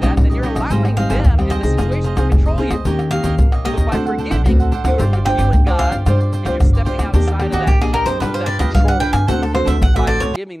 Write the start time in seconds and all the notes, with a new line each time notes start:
Already playing: A#2
0.02 A#1 G3 C#4 D#4 G4 C#5 D#5, pandeiro, tamborim, shaker, surdo
0.17 A#1 A#2, pandeiro, tamborim, shaker, surdo
0.30 G4 C#5 D#5, pandeiro, shaker
0.42 G3 C#4 D#4 G4 C#5 D#5, pandeiro
0.55 A#1 G4 C#5 D#5, pandeiro, tamborim, shaker, surdo
0.70 G#1 G#2 G3 C4 D#4 G#4 C5 D#5 G5, pandeiro, shaker, surdo
0.85 pandeiro, tamborim, shaker
0.96 G3 C4 D#4 G#4 C5 D#5 F5 G5, pandeiro, tamborim
1.10 G#1 G#4 C5 D#5 G5, pandeiro, shaker, surdo
1.24 D#2 D#3, pandeiro, shaker, surdo
1.38 G3 C4 D#4 C5 D#5 G5, pandeiro, tamborim, shaker
1.50 G#4 C5 D#5 G5, pandeiro, tamborim, shaker, surdo
1.63 C2 C4 D#4 G#4, pandeiro, shaker, surdo
1.77 F1 F3 F4 G#4 C5 D#5, pandeiro, tamborim, shaker, surdo
1.91 G#4 C5 D#5, pandeiro, shaker
2.04 F4 G#4 C5 D#5, pandeiro
2.17 C2 C4 D#4 F4 G#4 C5 D#5, pandeiro, tamborim, shaker, surdo
2.32 F1 C3, pandeiro, tamborim, shaker, surdo
2.45 G#4 C5 D#5, pandeiro, shaker
2.58 C4 D#4 F4 G#4 C5 D#5, pandeiro
2.70 D2 G#4 C5 D#5, pandeiro, tamborim, shaker, surdo
2.85 D#2 D#3 A#3 C#4 D#4 G4 C#5 D#5, pandeiro, shaker, surdo
2.99 pandeiro, tamborim, shaker
3.11 A#3 C#4 D#4 G4 C#5 D#5 F5, pandeiro, tamborim, shaker
3.24 D#2 D#4 G4 C#5 D#5, pandeiro, shaker, surdo
3.38 A#1 A#2, pandeiro, shaker, surdo
3.52 G4 C#5 D#5, pandeiro, tamborim, shaker
3.65 A#3 C#4 D#4 G4 C#5 D#5, pandeiro, tamborim, surdo
3.78 D#2, pandeiro, shaker, surdo
3.92 D2 D3 A3 C4 D4 F#4 A4 C5 F#5, pandeiro, tamborim, shaker, surdo
4.06 A4 C5 F#5, pandeiro, shaker
4.18 D4 A4 C5 F#5, pandeiro
4.31 A1 D4 A4 C5 F#5, pandeiro, tamborim, shaker, surdo
4.46 D2 A2 A3 C4 F#4, pandeiro, tamborim, shaker, surdo
4.59 A4 C5 F#5, pandeiro, shaker
4.71 D4 A4 C5 F#5, pandeiro
4.84 D2 D4 F4 A4 C5 F#5, pandeiro, tamborim, shaker, surdo
4.98 G1 G3 F4 G4 C5 D5, pandeiro, shaker, surdo
5.13 pandeiro, tamborim, shaker
5.25 D4 F4 G4 C5 D5 G5, pandeiro, tamborim
5.37 G1 F4 G4 C5 D5, pandeiro, shaker, surdo
5.53 D2 D3, pandeiro, shaker, surdo
5.66 D4 F4 G4 C5 D5, pandeiro, tamborim, shaker
5.79 F4 G4 C5 D5 F5, pandeiro, tamborim, surdo
5.92 G1, pandeiro, shaker, surdo
6.06 G2 G3 D4 F4 G4 C5 D5, pandeiro, tamborim, shaker, surdo
6.20 G4 C5 D5, pandeiro, shaker
6.32 F4 G4 C5 D5, pandeiro, shaker
6.45 D2 D4 F4 G4 C5 D5, pandeiro, tamborim, shaker, surdo
6.60 G1 D3, pandeiro, tamborim, shaker, surdo
6.73 G4 C5 D5, pandeiro, shaker
6.85 D4 F4 G4 C5 D5, pandeiro
6.98 D2 G4 C5 D5, pandeiro, tamborim, shaker, surdo
7.13 D#2 D#3 A#3 D4 G4 D5 D#5, pandeiro, shaker, surdo
7.28 pandeiro, tamborim, shaker
7.40 A#3 D4 G4 D5 D#5, pandeiro, tamborim
7.52 D#2 D4 F#4 G4 D5 D#5, pandeiro, shaker, surdo
7.67 A#1 A#2 G4, pandeiro, shaker, surdo
7.81 A#3 D4 G4 G#4 D5 D#5, pandeiro, tamborim, shaker
7.93 D4 G4 A#4 D5 D#5, pandeiro, tamborim, surdo
8.06 F#2 C5, pandeiro, shaker, surdo
8.20 G2 G3 D4 F4 G4 B4 F5, pandeiro, tamborim, shaker, surdo
8.34 G4 B4 C5 F5, pandeiro, shaker
8.46 D4 G4 B4 D5 F5, pandeiro
8.59 D2 D4 F4 G4 B4 D#5 F5, pandeiro, tamborim, shaker, surdo
8.74 G2 D3 F5, pandeiro, tamborim, shaker, surdo
8.88 G4 B4 F5 F#5, pandeiro, shaker
9.00 D4 F4 G4 B4 F5 G5, pandeiro
9.12 G2 G4 B4 F5 G#5, pandeiro, tamborim, shaker, surdo
9.27 D2 D3 A3 C4 D4 F#4 A4 C5 F#5, pandeiro, shaker, surdo
9.43 A4, pandeiro, tamborim, shaker
9.53 A3 C4 D4 F#4 A4 C5 F#5, pandeiro, tamborim
9.65 D2 D4 A4 C5 E5 F#5, pandeiro, shaker, surdo
9.81 A1 A2 F#5, pandeiro, shaker, surdo
9.94 A3 C4 F#4 A4 C5 E5 F#5, pandeiro, tamborim, shaker
10.06 D4 A4 C5 D5 F#5, pandeiro, tamborim
10.20 D2 C#5, pandeiro, shaker, surdo